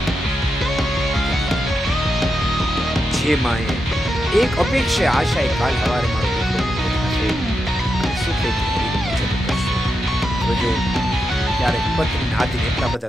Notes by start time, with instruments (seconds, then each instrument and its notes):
Already playing: distorted electric guitar F#2 C#3 F#3 A#3 C#4 F#4
0.07 picked electric bass F#1, kick, snare, crash
0.23 picked electric bass C#2, distorted electric guitar C#3 G#3 C#4 F4 G#4, kick
0.42 picked electric bass C#2, kick, crash
0.60 picked electric bass C#2, lead electric guitar C#5, kick
0.78 picked electric bass C#2, distorted electric guitar C#3 G#3 C#4 F4 G#4, kick, snare, crash
0.96 picked electric bass C#2, kick
1.14 picked electric bass C#2, lead electric guitar F5, kick, crash
1.33 picked electric bass C#2, lead electric guitar F#5, kick
1.48 picked electric bass B1, lead electric guitar F5, kick, snare, crash
1.67 picked electric bass F1, lead electric guitar C#5, kick
1.85 picked electric bass D#1, distorted electric guitar D#2 A#2 F#3, lead electric guitar D#5, kick, crash
1.89 distorted electric guitar D#3 A#3 D#4
2.05 picked electric bass A#1, kick
2.22 picked electric bass D#1, kick, snare, crash
2.40 picked electric bass D#1, distorted electric guitar A#2 D#3 F#3 A#3 D#4, kick
2.44 distorted electric guitar D#2
2.60 picked electric bass D#1, kick, snare
2.77 snare
2.96 picked electric bass D#1, kick, snare
3.14 picked electric bass D#1, snare
3.31 picked electric bass D#1, distorted electric guitar D#2 A#2 D#3 F#3 A#3 D#4, kick, crash
3.41 kick
3.49 picked electric bass D#1, distorted electric guitar D#2 A#2, kick, crash
3.60 kick
3.67 picked electric bass D#1, distorted electric guitar D#2 A#2, kick, snare, crash
3.78 kick
3.86 distorted electric guitar D#2 A#2 D#3, kick, crash
3.92 lead electric guitar C#5, kick
4.05 picked electric bass D#1, distorted electric guitar D#2 A#2 D#3 F#3 A#3 D#4, kick, crash
4.09 lead electric guitar A#4
4.14 kick
4.24 distorted electric guitar D#2 A#2 D#3, lead electric guitar F#4, kick, crash
4.33 kick
4.42 picked electric bass D#1, distorted electric guitar D#2 A#2, lead electric guitar G#4, kick, snare, crash
4.51 kick
4.60 picked electric bass D#1, distorted electric guitar D#2 A#2, lead electric guitar C#5, kick, crash
4.69 kick
4.78 picked electric bass D#1, distorted electric guitar D#2 A#2 D#3 F#3 A#3 D#4, lead electric guitar A#4, kick, crash
4.87 kick
4.96 picked electric bass D#1, distorted electric guitar D#2 A#2, lead electric guitar F#4, kick, crash
5.05 kick
5.13 picked electric bass D#1, distorted electric guitar D#2 A#2, lead electric guitar G#4, kick, snare, crash
5.23 kick
5.31 picked electric bass C#2, distorted electric guitar D#2 A#2 D#3, lead electric guitar C#5, kick, crash
5.41 kick
5.49 picked electric bass D#1, distorted electric guitar D#2 A#2 D#3 F#3, lead electric guitar A#4, kick, crash
5.54 distorted electric guitar A#3 D#4
5.59 kick
5.68 picked electric bass D#1, distorted electric guitar D#2 A#2 D#3, lead electric guitar F#4, kick, crash
5.77 kick
5.85 picked electric bass C#2, distorted electric guitar D#2 A#2, lead electric guitar G#4, kick, snare, crash
5.95 kick
6.04 picked electric bass D#1, distorted electric guitar D#2 A#2, lead electric guitar C#5, kick, crash
6.13 kick
6.21 picked electric bass B1, distorted electric guitar B2 D#4, lead electric guitar A#4, kick, crash
6.25 distorted electric guitar F#3 B3 F#4
6.32 kick
6.40 picked electric bass B1, distorted electric guitar B2 F#3, lead electric guitar F#4, kick, crash
6.50 kick
6.59 picked electric bass B1, distorted electric guitar B2 F#3, lead electric guitar G#4, kick, snare, crash
6.68 kick
6.75 distorted electric guitar B2 F#3, lead electric guitar D#4, kick, crash
6.80 distorted electric guitar B3
6.85 kick
6.93 picked electric bass B1, distorted electric guitar B2 F#3 B3, kick, crash
6.97 distorted electric guitar D#4 F#4
7.03 kick
7.12 distorted electric guitar B2 F#3 B3, kick, crash
7.21 kick
7.29 picked electric bass B1, distorted electric guitar B2 F#3, kick, snare, crash
7.40 kick
7.49 picked electric bass B1, distorted electric guitar B2 F#3, kick, crash
7.58 kick
7.66 picked electric bass B1, distorted electric guitar B2 F#3 B3 D#4 F#4, lead electric guitar A#5, kick, crash
7.76 lead electric guitar B5, kick
7.85 picked electric bass B1, distorted electric guitar B2 F#3, kick, crash
7.93 lead electric guitar A#5, kick
8.03 picked electric bass B1, distorted electric guitar B2 F#3, lead electric guitar G#5, kick, snare, crash
8.12 kick
8.17 distorted electric guitar B2 F#3 B3, lead electric guitar F#5, crash
8.21 picked electric bass G#1, kick
8.30 lead electric guitar G#5, kick
8.39 picked electric bass A1, distorted electric guitar A2 E3 A3, kick, crash
8.44 lead electric guitar A5
8.48 kick
8.57 picked electric bass F#1, distorted electric guitar A2 E3 A3, kick, crash
8.67 kick
8.76 picked electric bass G1, distorted electric guitar G2 D3 G3, kick, snare
8.94 picked electric bass A1, distorted electric guitar G2 D3, floor tom
9.12 picked electric bass B1, distorted electric guitar B2 F#3 B3 D#4, kick, crash
9.16 distorted electric guitar F#4
9.22 kick
9.31 picked electric bass B1, distorted electric guitar B2 F#3, kick, crash
9.40 kick
9.49 picked electric bass B1, distorted electric guitar B2 F#3, lead electric guitar C#6, kick, snare, crash
9.58 kick
9.66 distorted electric guitar B2 F#3 B3, kick, crash
9.76 kick
9.85 picked electric bass B1, distorted electric guitar B2 F#3 B3 D#4, kick, crash
9.89 distorted electric guitar F#4
9.94 kick
10.03 distorted electric guitar B2 F#3 B3, kick, crash
10.08 lead electric guitar C#6
10.13 kick
10.22 picked electric bass B1, distorted electric guitar B2 F#3, lead electric guitar B5, kick, snare, crash
10.31 kick
10.40 picked electric bass B1, distorted electric guitar B2 F#3, lead electric guitar A#5, kick, crash
10.49 kick
10.57 picked electric bass B1, distorted electric guitar B2 F#3 B3 D#4, lead electric guitar B5, kick, crash
10.61 distorted electric guitar F#4
10.67 kick
10.76 picked electric bass B1, distorted electric guitar B2 F#3, lead electric guitar A#5, kick, crash
10.86 kick
10.93 picked electric bass B1, distorted electric guitar B2 F#3, lead electric guitar A5, kick, snare, crash
11.04 kick
11.12 picked electric bass B1, distorted electric guitar B2 F#3 B3, lead electric guitar G#5, kick, crash
11.22 kick
11.29 picked electric bass C#2, distorted electric guitar C#3 G#3 C#4, lead electric guitar F#5, kick, crash
11.40 kick
11.47 picked electric bass G#1, distorted electric guitar C#3 G#3, lead electric guitar A5, kick, crash
11.51 distorted electric guitar C#4
11.59 kick
11.67 picked electric bass A1, distorted electric guitar A2 E3 A3, kick, snare, crash
11.77 kick
11.85 picked electric bass A1, distorted electric guitar A2 E3, kick, crash
11.95 kick
12.04 picked electric bass D#1, distorted electric guitar D#2 A#2 D#3 F#3 A#3 D#4, kick, crash
12.13 kick
12.21 picked electric bass D#1, distorted electric guitar D#2 A#2, kick, crash
12.31 kick
12.40 picked electric bass D#1, distorted electric guitar D#2 A#2, kick, snare, crash
12.50 kick
12.58 distorted electric guitar D#2 A#2 D#3, kick, crash
12.68 kick
12.76 picked electric bass D#1, distorted electric guitar D#2 A#2 D#3 F#3 A#3 D#4, lead electric guitar C#6, kick, crash
12.86 lead electric guitar A#5, kick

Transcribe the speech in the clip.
ભૂલે. કદી ન ભૂલે. જે માએ એક અપેક્ષા આશાએ કાલ હવારે મારો દીકરો મોટો થશે. અમે સુખેથી હરિનું ભજન કરશું. જોજો, ક્યારેક પત્ની આધીન એટલા બધા